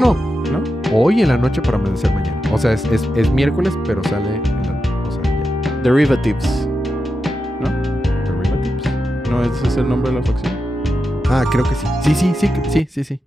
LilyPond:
<<
  \new Staff \with { instrumentName = "Synth bell" } { \time 4/4 \key ees \major \tempo 4 = 75 <aes'' c'''>16 r2. r8. | r1 | r1 | r2 <d''' f'''>16 <bes'' d'''>16 bes''16 <f'' aes''>4~ <f'' aes''>16 | }
  \new Staff \with { instrumentName = "Synth keys" } { \time 4/4 \key ees \major <bes d' f' g'>1 | <bes d' f' g'>1 | <bes d' ees' g'>1 | <c' d' f' aes'>2. <c' d' f' aes'>4 | }
  \new Staff \with { instrumentName = "Clean electric guitar" } { \time 4/4 \key ees \major r8 bes8 g'8 d'8 bes8 g'8 d'8 bes8~ | bes8 bes8 g'8 d'8 bes8 g'8 c'16 d'16 bes8 | c8 bes8 g'8 c'8 bes8 g'8 c'8 bes8 | bes,8 f8 d'8 aes8 f8 d'8 aes8 f8 | }
  \new Staff \with { instrumentName = "Fingered electric bass" } { \clef bass \time 4/4 \key ees \major ees,4. c,8 bes,,8 d,8 d,8 d,8 | ees,4. c,8 bes,,8 d,4 bes,,8 | c,4. bes,,8 g,,8 c,8 c,8 aes,,8 | bes,,4. g,,8 f,,16 aes,,16 r16 bes,,16 d,16 r16 c,16 bes,,16 | }
  \new DrumStaff \with { instrumentName = "Drums" } \drummode { \time 4/4 <hh bd>8 hh16 hh16 <hh sn>16 hh16 hh16 hh16 <hh bd>16 hh16 <hh bd>16 hh16 <hh sn>16 hh16 hh16 hh16 | <hh bd>8 hh16 hh16 <hh sn>16 hh16 <hh bd>16 hh16 <hh bd>16 hh16 <hh bd>16 hh16 <hh sn>16 hh16 hh16 hh16 | <hh bd>8 hh16 hh16 <hh sn>16 hh16 hh16 hh16 <hh bd>16 hh16 <hh bd>16 hh16 <hh sn>16 hh16 hh16 hh16 | <hh bd>8 hh16 <hh bd>16 <hh sn>8 <hh bd>16 hh16 <hh bd>16 <hh sn>16 <hh bd>16 hh16 <hh sn>16 hh16 hh16 hh16 | }
>>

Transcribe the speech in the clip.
no. ¿No? Hoy en la noche para amanecer mañana. O sea, es, es, es miércoles, pero sale en la... O sea, ya. Derivatives. ¿Derivatives? ¿No ese es el nombre de la facción? Ah, creo que sí. Sí, sí, sí, sí, sí, sí.